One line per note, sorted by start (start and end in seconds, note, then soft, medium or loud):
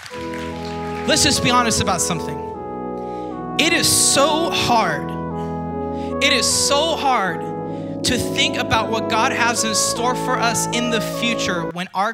0.11 2.52 E2 soft
0.11 0.97 E3 soft
0.11 0.97 G#3 soft
0.11 2.52 E4 soft
0.11 0.51 B4 medium
0.52 1.34 G#4 medium
0.96 2.57 G#3 soft
0.96 1.34 B3 soft
1.35 1.76 A3 soft
1.35 1.79 C#5 medium
1.75 2.53 B3 soft
1.75 2.14 B4 soft
2.15 2.56 A4 medium
2.54 4.88 B1 soft
2.54 3.33 F#3 soft
2.54 4.15 B3 soft
2.54 3.33 D#4 soft
2.54 3.34 G#4 medium
3.32 3.72 E3 soft
3.32 4.92 F#4 medium
3.36 4.89 D#4 soft
3.72 4.11 D#3 soft
4.13 4.93 F#3 soft
4.13 4.91 A3 soft
4.90 6.98 E2 soft
4.90 5.73 E3 soft
4.90 5.73 G#3 soft
4.90 7.23 E4 soft
4.90 5.32 B4 medium
5.31 6.10 G#4 medium
5.71 6.23 G#3 soft
5.71 6.14 C#4 soft
6.11 7.02 B3 soft
6.11 6.52 C#5 medium
6.50 7.29 F#3 soft
6.50 6.92 B4 medium
6.90 7.27 A4 medium
7.27 9.53 G#1 soft
7.27 8.02 E3 soft
7.27 7.68 B3 soft
7.27 8.01 E4 soft
7.27 7.76 G#4 medium
7.66 8.79 C#4 soft
8.02 8.44 E3 soft
8.02 9.53 E4 medium
8.02 8.63 F#4 soft
8.43 8.81 F#3 soft
8.80 9.56 G#3 soft
8.80 9.55 B3 soft
8.80 9.55 E4 soft
9.56 10.25 A1 medium
9.56 9.98 C#5 medium
9.93 10.72 E3 soft
9.93 10.72 C#4 soft
9.93 10.71 E4 soft
9.93 10.75 A4 medium
10.33 11.04 A1 medium
10.72 11.54 E3 soft
10.72 11.53 C#4 soft
10.72 11.53 E4 soft
10.72 11.16 D#5 medium
11.14 11.71 A1 medium
11.14 11.58 C#5 medium
11.53 11.71 E3 soft
11.53 11.71 C#4 soft
11.53 11.71 E4 soft
11.53 11.71 B4 medium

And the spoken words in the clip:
Let's just be honest about something. It is so hard it is so hard to think about what God has in store for us in the future when our